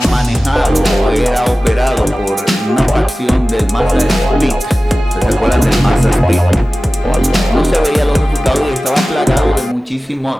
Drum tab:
CC |x---------------|----------------|----------------|----------------|
HH |x-xxx-x-x--xx-o-|x-xxx-x-x--xx-o-|x-xxx-x-x--xx-o-|x-xxx-x-x--xx-o-|
SH |-------x-----x--|-------x--------|-------x-----x--|-------x--------|
CP |--------x-------|--------x-------|--------x-------|--------x-------|
SD |--------o-------|--------o-------|--------o-------|--------o-------|
BD |o--o----------o-|o--o------------|o--o----------o-|o--o------------|

CC |----------------|----------------|
HH |x-xxx-x-x--xx-o-|x-xxx-x-x--xx-o-|
SH |-------x-----x--|-------x--------|
CP |--------x-------|--------x-------|
SD |--------o-------|--------o-------|
BD |o--o----------o-|o--o------------|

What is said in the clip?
manejado o era operado por una facción del Mazda Speed. ¿Ustedes se acuerdan del Mazda Speed? No se veía los resultados y estaba plagado de, muchísimo,